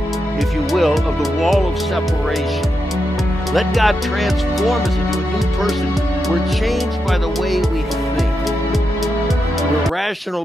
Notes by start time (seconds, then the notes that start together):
Already playing: A1 C#3 E3 G#3 C#4 E4 G#4 A4
0.13 G#4, closed hi-hat
0.41 E2 D3 B3 B4, kick, closed hi-hat
0.69 D4, closed hi-hat
0.96 E4, kick, closed hi-hat
1.25 G#3, closed hi-hat
1.52 G#3, kick, closed hi-hat
1.80 G#4, closed hi-hat
2.08 B4, kick, closed hi-hat
2.35 D4, closed hi-hat
2.63 D2 F#3 D4 F#4, kick, closed hi-hat
2.91 F#3, closed hi-hat
3.18 F#3, kick, closed hi-hat
3.46 F#4, closed hi-hat
3.73 A4, kick, closed hi-hat
4.01 B3, closed hi-hat
4.29 D4, kick, closed hi-hat
4.57 F#3, closed hi-hat
4.85 D2 F#3 C#5, kick, closed hi-hat
5.13 F#4, closed hi-hat
5.41 A4, kick, closed hi-hat
5.69 C#4, closed hi-hat
5.97 D4, kick, closed hi-hat
6.25 F#3, closed hi-hat
6.52 A3, kick, closed hi-hat
6.80 closed hi-hat
7.07 A1 C#3 E3 G#3 E4, kick, closed hi-hat, riser
7.36 G#4, closed hi-hat
7.63 A4, kick, closed hi-hat
7.90 C#4, closed hi-hat
8.18 E4, kick, closed hi-hat
8.46 G#3, closed hi-hat
8.73 G#3, kick, closed hi-hat
9.02 G#4, closed hi-hat
9.29 E2 D3 B3 B4, kick, closed hi-hat
9.57 D4, closed hi-hat
9.85 E4, kick, closed hi-hat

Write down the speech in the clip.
if you will, of the wall of separation. Let God transform us into a new person. We're changed by the way we think. We're rational